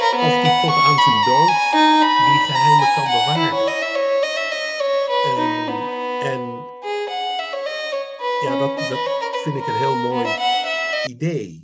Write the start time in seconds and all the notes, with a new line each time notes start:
0.03 A#4
0.15 B3
0.45 F#5
0.71 C#6
0.98 B5
1.23 A#5
1.48 G#5
1.76 D#4
2.01 B5
2.55 A#5
2.82 G#5
3.09 F#5
3.38 E4
3.54 C#5
3.68 D#5
3.82 E5
3.95 C#5
4.23 D#5
4.37 E5
4.51 D#5
4.80 C#5
5.10 B4
5.39 D#4
5.68 B3
6.84 G#4
7.10 F#5
7.39 E5
7.53 C#5
7.66 D#5
7.93 C#5
8.21 B4
8.48 C#4
8.79 D#5
8.93 B4
9.06 C#5
9.22 A#4
9.33 B4
9.60 A#4
10.13 B3
10.27 E5
10.40 F#5
10.66 E5
10.93 D#5